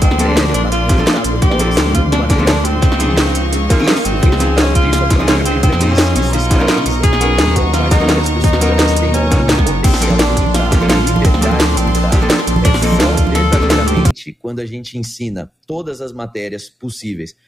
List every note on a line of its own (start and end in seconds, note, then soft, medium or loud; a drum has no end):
0.00 2.78 A#3 medium
0.00 0.27 C4 loud
0.00 2.78 D5 medium
0.00 0.70 A5 medium
0.00 2.78 C6 medium
0.00 kick loud
0.00 closed hi-hat medium
0.11 0.53 D2 loud
0.11 snare soft
0.18 0.87 F3 medium
0.18 0.87 A#3 medium
0.18 0.87 C4 medium
0.18 0.88 D4 medium
0.18 0.88 A4 medium
0.18 closed hi-hat medium
0.29 0.53 D4 loud
0.37 snare loud
0.37 closed hi-hat medium
0.54 1.06 A#1 medium
0.54 0.62 D4 medium
0.54 closed hi-hat medium
0.72 1.21 F4 loud
0.72 closed hi-hat medium
0.89 0.96 F3 medium
0.89 0.96 A#3 medium
0.89 0.97 C4 medium
0.89 0.97 D4 medium
0.89 0.97 G4 medium
0.89 kick loud
0.89 snare soft
0.89 closed hi-hat medium
0.98 1.05 F3 loud
0.98 1.05 A#3 medium
0.98 1.06 C4 medium
0.98 1.06 D4 medium
0.98 1.06 A4 loud
1.06 1.15 F3 loud
1.06 1.16 A#3 medium
1.06 1.16 C4 medium
1.06 1.16 D4 medium
1.06 1.16 A4 loud
1.06 snare loud
1.06 closed hi-hat medium
1.16 snare soft
1.24 1.79 A#1 loud
1.24 closed hi-hat loud
1.42 1.91 G4 loud
1.42 kick loud
1.42 closed hi-hat medium
1.51 snare soft
1.58 2.27 F3 medium
1.58 2.27 A#3 medium
1.58 2.28 C4 medium
1.58 2.28 D4 medium
1.58 2.28 A4 medium
1.58 closed hi-hat medium
1.77 2.81 D2 medium
1.77 snare loud
1.77 closed hi-hat medium
1.95 2.03 F4 loud
1.95 kick medium
1.95 closed hi-hat medium
2.12 2.20 D4 loud
2.12 snare soft
2.12 closed hi-hat medium
2.29 2.37 F3 medium
2.29 2.37 A#3 medium
2.29 2.37 C4 medium
2.29 2.46 D4 medium
2.29 2.37 D4 medium
2.29 2.37 G4 medium
2.29 kick loud
2.29 snare soft
2.29 closed hi-hat medium
2.38 2.45 F3 loud
2.38 2.46 A#3 medium
2.38 2.46 C4 medium
2.38 2.46 D4 loud
2.38 2.46 A4 loud
2.46 2.56 F3 medium
2.46 2.56 A#3 medium
2.46 2.56 C4 medium
2.46 2.56 D4 medium
2.46 2.67 D4 loud
2.46 2.56 A4 loud
2.46 snare loud
2.46 closed hi-hat medium
2.65 3.44 C4 loud
2.65 closed hi-hat medium
2.82 3.69 C#2 medium
2.82 6.30 G#4 medium
2.82 9.80 D#5 medium
2.82 6.30 F5 medium
2.82 4.21 C#6 medium
2.82 kick loud
2.82 closed hi-hat medium
2.92 snare soft
2.99 3.68 C#3 medium
2.99 3.68 F3 medium
2.99 3.68 C4 medium
2.99 3.68 D#4 medium
2.99 3.69 G#4 medium
2.99 closed hi-hat medium
3.18 snare loud
3.18 closed hi-hat medium
3.35 closed hi-hat medium
3.53 closed hi-hat medium
3.69 3.77 F3 medium
3.69 4.07 A#3 loud
3.69 3.77 C4 medium
3.69 3.77 C#4 medium
3.69 3.77 D#4 medium
3.69 3.78 F4 medium
3.69 kick loud
3.69 snare soft
3.69 closed hi-hat medium
3.79 3.86 F3 medium
3.79 3.86 C4 medium
3.79 3.86 C#4 medium
3.79 3.87 D#4 medium
3.79 3.87 G#4 loud
3.87 3.96 F3 medium
3.87 3.96 C4 medium
3.87 3.96 C#4 medium
3.87 3.97 D#4 medium
3.87 3.97 G#4 loud
3.87 snare loud
3.87 closed hi-hat medium
3.97 snare soft
4.05 4.21 G#1 medium
4.05 4.57 C4 loud
4.05 closed hi-hat medium
4.23 5.44 C#2 loud
4.23 6.31 C6 medium
4.23 kick loud
4.23 closed hi-hat medium
4.32 snare soft
4.39 5.08 F3 medium
4.39 5.08 C4 medium
4.39 5.09 C#4 medium
4.39 5.09 D#4 medium
4.39 5.09 G#4 medium
4.39 closed hi-hat medium
4.58 4.74 C#4 loud
4.58 snare loud
4.58 closed hi-hat medium
4.75 5.08 F4 loud
4.75 kick medium
4.75 closed hi-hat medium
4.93 snare soft
4.93 closed hi-hat medium
5.10 5.17 F3 medium
5.10 5.18 C4 medium
5.10 5.18 C#4 medium
5.10 5.18 D#4 medium
5.10 5.18 F4 medium
5.10 kick loud
5.10 snare soft
5.10 closed hi-hat medium
5.19 5.26 F3 loud
5.19 5.27 C4 medium
5.19 5.27 C#4 medium
5.19 5.27 D#4 medium
5.19 5.27 G#4 loud
5.27 5.37 F3 loud
5.27 5.37 C4 medium
5.27 5.36 C#4 loud
5.27 5.37 C#4 medium
5.27 5.37 D#4 medium
5.27 5.37 G#4 loud
5.27 snare loud
5.27 closed hi-hat medium
5.45 5.71 C#2 medium
5.45 5.62 C4 loud
5.45 closed hi-hat medium
5.63 5.92 C4 loud
5.63 kick loud
5.63 closed hi-hat medium
5.72 6.14 F2 loud
5.72 snare soft
5.79 6.32 F3 medium
5.79 6.32 C4 medium
5.79 6.32 C#4 medium
5.79 6.33 D#4 medium
5.79 6.33 G#4 medium
5.79 closed hi-hat medium
5.90 6.15 C#4 loud
5.98 snare loud
5.98 closed hi-hat medium
6.16 6.67 B1 medium
6.16 6.35 C#4 loud
6.16 closed hi-hat medium
6.33 9.81 B3 medium
6.33 6.86 F4 loud
6.33 9.81 A#5 medium
6.33 9.81 C#6 medium
6.33 closed hi-hat medium
6.50 6.58 F#3 medium
6.50 6.58 B3 medium
6.50 6.58 C#4 medium
6.50 6.58 D#4 medium
6.50 6.58 G#4 medium
6.50 kick loud
6.50 snare soft
6.50 closed hi-hat loud
6.60 6.67 F#3 medium
6.60 6.67 B3 medium
6.60 6.67 C#4 medium
6.60 6.67 D#4 medium
6.60 6.68 A#4 loud
6.67 6.77 F#3 medium
6.67 6.77 B3 medium
6.67 6.77 C#4 medium
6.67 6.77 D#4 medium
6.67 6.77 A#4 loud
6.67 snare loud
6.67 closed hi-hat medium
6.78 snare soft
6.86 7.40 B1 loud
6.86 closed hi-hat medium
7.03 7.58 G#4 loud
7.03 kick loud
7.03 closed hi-hat medium
7.13 snare soft
7.20 7.89 F#3 medium
7.20 7.89 B3 medium
7.20 7.89 C#4 medium
7.20 7.90 D#4 medium
7.20 7.90 A#4 medium
7.20 closed hi-hat loud
7.39 9.30 D#2 medium
7.39 snare loud
7.39 closed hi-hat medium
7.56 7.73 F#4 loud
7.56 kick medium
7.56 closed hi-hat loud
7.74 7.90 F4 loud
7.74 snare soft
7.74 closed hi-hat medium
7.90 7.98 F#3 medium
7.90 7.98 B3 medium
7.90 7.98 C#4 medium
7.90 8.24 D#4 loud
7.90 7.99 D#4 medium
7.90 7.99 G#4 medium
7.90 kick loud
7.90 snare soft
7.90 closed hi-hat loud
8.00 8.07 F#3 medium
8.00 8.07 B3 medium
8.00 8.07 C#4 medium
8.00 8.08 D#4 medium
8.00 8.08 A#4 loud
8.08 8.17 F#3 loud
8.08 8.17 B3 medium
8.08 8.17 C#4 medium
8.08 8.18 D#4 medium
8.08 8.18 A#4 loud
8.08 snare loud
8.08 closed hi-hat medium
8.26 closed hi-hat loud
8.44 8.60 D#4 loud
8.44 kick loud
8.44 closed hi-hat medium
8.53 snare soft
8.60 9.29 F#3 medium
8.60 9.29 B3 medium
8.60 9.30 C#4 medium
8.60 9.10 D#4 loud
8.60 9.30 D#4 medium
8.60 9.30 A#4 medium
8.60 closed hi-hat loud
8.79 snare loud
8.79 closed hi-hat medium
8.96 closed hi-hat loud
9.14 9.51 C#4 loud
9.14 closed hi-hat medium
9.31 9.65 C#2 medium
9.31 9.40 F#3 medium
9.31 9.40 B3 medium
9.31 9.40 C#4 medium
9.31 9.40 D#4 medium
9.31 9.41 A#4 medium
9.31 kick loud
9.31 snare soft
9.31 closed hi-hat loud
9.49 9.76 B3 loud
9.49 snare loud
9.49 closed hi-hat medium
9.59 kick medium
9.59 snare soft
9.67 9.83 F#1 medium
9.67 closed hi-hat loud
9.84 11.06 A#1 loud
9.84 14.01 A#3 medium
9.84 10.17 C4 loud
9.84 14.01 D5 medium
9.84 14.01 A5 medium
9.84 14.01 C6 medium
9.84 kick loud
9.84 closed hi-hat medium
9.84 crash medium
9.84 ride medium
9.94 snare soft
10.00 10.69 F3 medium
10.00 10.70 A#3 medium
10.00 10.70 C4 medium
10.00 10.70 D4 medium
10.00 10.71 A4 medium
10.00 closed hi-hat loud
10.10 high conga medium
10.19 10.52 D4 loud
10.19 snare loud
10.19 closed hi-hat medium
10.19 ride medium
10.37 kick medium
10.37 closed hi-hat loud
10.46 high conga medium
10.54 10.87 F4 loud
10.54 snare soft
10.54 closed hi-hat medium
10.54 ride medium
10.71 10.79 F3 medium
10.71 10.79 A#3 medium
10.71 10.79 C4 medium
10.71 10.79 D4 medium
10.71 10.79 G4 medium
10.71 kick loud
10.71 snare soft
10.71 closed hi-hat loud
10.81 10.88 F3 loud
10.81 10.88 A#3 medium
10.81 10.88 C4 medium
10.81 10.88 D4 medium
10.81 10.88 A4 loud
10.88 10.98 F3 medium
10.88 10.98 A#3 medium
10.88 10.98 C4 medium
10.88 10.98 D4 medium
10.88 11.26 F4 loud
10.88 10.98 A4 loud
10.88 snare loud
10.88 closed hi-hat medium
10.88 ride medium
11.07 11.32 A#1 medium
11.07 closed hi-hat loud
11.16 high conga medium
11.24 11.61 C4 loud
11.24 kick loud
11.24 closed hi-hat medium
11.24 ride medium
11.34 11.76 D2 loud
11.34 snare soft
11.41 12.10 F3 medium
11.41 12.10 A#3 medium
11.41 12.10 C4 medium
11.41 12.11 D4 medium
11.41 12.11 A4 medium
11.41 closed hi-hat medium
11.51 high conga medium
11.59 11.79 D4 loud
11.59 snare loud
11.59 closed hi-hat medium
11.59 ride medium
11.77 12.28 A#1 medium
11.77 12.30 C4 medium
11.77 closed hi-hat medium
11.88 high conga medium
11.95 closed hi-hat medium
11.95 ride medium
12.12 12.19 F3 medium
12.12 12.19 A#3 medium
12.12 12.19 C4 medium
12.12 12.20 D4 medium
12.12 12.20 G4 medium
12.12 kick loud
12.12 snare soft
12.12 closed hi-hat loud
12.21 12.28 F3 medium
12.21 12.28 A#3 medium
12.21 12.29 C4 medium
12.21 12.29 D4 medium
12.21 12.29 A4 loud
12.29 12.38 F3 medium
12.29 12.38 A#3 medium
12.29 12.38 C4 medium
12.29 12.39 D4 medium
12.29 12.39 A4 loud
12.29 snare loud
12.29 closed hi-hat medium
12.29 ride medium
12.39 snare soft
12.47 13.01 A#1 loud
12.47 closed hi-hat medium
12.56 high conga loud
12.65 12.84 D4 loud
12.65 kick loud
12.65 closed hi-hat medium
12.65 ride medium
12.74 snare soft
12.81 13.50 F3 medium
12.81 13.50 A#3 medium
12.81 13.51 C4 medium
12.81 13.51 D4 medium
12.81 13.01 D#4 loud
12.81 13.51 A4 medium
12.81 closed hi-hat medium
12.92 high conga medium
13.00 14.07 D2 medium
13.00 13.34 F4 loud
13.00 snare loud
13.00 closed hi-hat medium
13.00 ride medium
13.17 kick medium
13.17 closed hi-hat medium
13.27 high conga medium
13.35 13.68 A4 loud
13.35 snare soft
13.35 closed hi-hat medium
13.35 ride medium
13.52 13.59 F3 medium
13.52 13.60 A#3 medium
13.52 13.60 C4 medium
13.52 13.60 D4 medium
13.52 13.60 G4 medium
13.52 kick loud
13.52 snare soft
13.52 closed hi-hat medium
13.61 13.68 F3 loud
13.61 13.69 A#3 medium
13.61 13.69 C4 medium
13.61 13.69 D4 medium
13.61 13.69 A4 loud
13.70 13.79 F3 medium
13.70 13.79 A#3 medium
13.70 13.79 C4 medium
13.70 13.79 D4 medium
13.70 13.89 A4 loud
13.70 13.79 A4 loud
13.70 snare loud
13.70 closed hi-hat medium
13.70 ride medium
13.88 14.07 G4 loud
13.88 closed hi-hat medium
13.97 high conga medium
14.05 14.11 C#2 medium
14.05 14.11 F4 loud
14.05 14.11 D#5 medium
14.05 14.11 F5 medium
14.05 14.11 C6 medium
14.05 14.11 C#6 medium
14.05 kick loud
14.05 closed hi-hat medium
14.05 ride medium